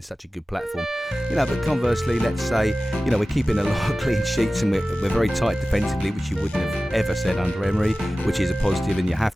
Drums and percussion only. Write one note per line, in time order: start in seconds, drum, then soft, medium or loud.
1.11 high timbale medium
1.11 long guiro medium
1.48 high conga medium
1.48 high timbale medium
1.48 short guiro medium
1.66 high conga medium
1.66 high timbale medium
1.66 short guiro medium
1.84 high timbale medium
1.84 long guiro medium
2.20 high conga medium
2.20 high timbale medium
2.20 low timbale medium
2.20 short guiro medium
2.38 high timbale medium
2.38 short guiro medium
2.56 high timbale medium
2.56 long guiro medium
2.93 high conga medium
2.93 high timbale medium
2.93 short guiro medium
3.10 high timbale medium
3.10 short guiro medium
3.29 high timbale medium
3.29 long guiro medium
3.65 high conga medium
3.65 high timbale medium
3.65 low timbale medium
3.65 short guiro medium
3.83 high timbale medium
3.83 short guiro medium
4.01 high timbale medium
4.01 long guiro medium
4.37 high conga medium
4.37 high timbale medium
4.37 short guiro medium
4.56 high conga medium
4.56 high timbale medium
4.56 short guiro medium
4.74 high timbale medium
4.74 long guiro medium
5.10 high conga medium
5.10 high timbale medium
5.10 low timbale medium
5.10 short guiro medium
5.29 high timbale medium
5.29 short guiro medium
5.46 high timbale medium
5.46 long guiro medium
5.82 high conga medium
5.82 high timbale medium
5.82 short guiro medium
6.00 high conga medium
6.00 high timbale medium
6.00 short guiro medium
6.19 high timbale medium
6.19 long guiro medium
6.55 high conga medium
6.55 high timbale medium
6.55 low timbale medium
6.55 short guiro medium
6.73 high timbale medium
6.73 short guiro medium
6.91 high timbale medium
6.91 long guiro medium
7.27 high conga medium
7.27 high timbale medium
7.27 short guiro medium
7.45 high conga medium
7.45 high timbale medium
7.45 short guiro medium
7.63 high timbale medium
7.63 long guiro medium
7.99 high conga medium
7.99 high timbale medium
7.99 low timbale medium
7.99 short guiro medium
8.17 high timbale medium
8.17 short guiro medium
8.36 high timbale medium
8.36 long guiro medium
8.72 high conga medium
8.72 high timbale medium
8.72 short guiro medium
8.89 high conga medium
8.89 high timbale medium
8.89 short guiro medium
9.07 high timbale medium
9.07 long guiro medium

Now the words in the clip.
such a good platform, you know. But conversely, let's say you know we're keeping a lot of clean sheets and we're we're very tight defensively, which you wouldn't have ever said under Emery, which is a positive, and you have